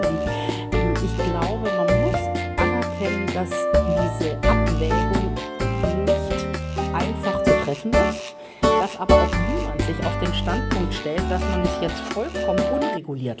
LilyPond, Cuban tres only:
\new Staff \with { instrumentName = "Cuban tres" } { \time 4/4 \key d \phrygian \tempo 4 = 129 d''8 a''4 d'8 fis'8 a'4 d''8 | d'4 f'8 d'4 f'4 d''8~ | d''8 a'4 d'8 fis'8 a'4 c''8 | c'4 ees'8 c'4 ees'4 d''8 |
<d' fis' a'>8 r8 <d' fis' a'>8 r4 <d' fis' a'>8 r8 <d' fis' a'>8 | \key g \minor d'4 g'8 d'4 a'4 fis'8~ | fis'8 d'4 fis'4 d''4 a'8 | }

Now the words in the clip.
Und äh, ich glaube, man muss anerkennen, dass diese Abwägung nicht einfach zu treffen ist, dass aber auch niemand sich auf den Standpunkt stellt, dass man es jetzt vollkommen unreguliert